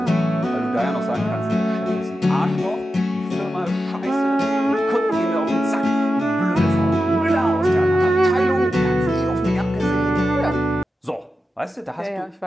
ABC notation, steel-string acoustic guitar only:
X:1
M:6/8
L:1/8
Q:3/8=55
K:A
V:1 name="Steel-string acoustic guitar"
[A,,E,F,A,CF] [F,A,CF] [F,A,CF] [A,,E,F,A,CF] [F,A,CF] [F,A,CF] | [D,F,A,CF] [A,CF] [F,A,CF] [D,F,A,CF] [F,A,CF] [A,CF] | [A,CEG] [CE] [A,CEG] [A,CEG] [A,CEG] [EG] | [F,,C,E,A,CF] [E,A,CF] [E,A,CF] [F,,C,E,A,CF] [E,A,CF] [E,A,CF] |
[D,F,B,FA] [B,FA] [F,B,FA] [D,F,B,FA] [F,B,FA] [B,FA] |]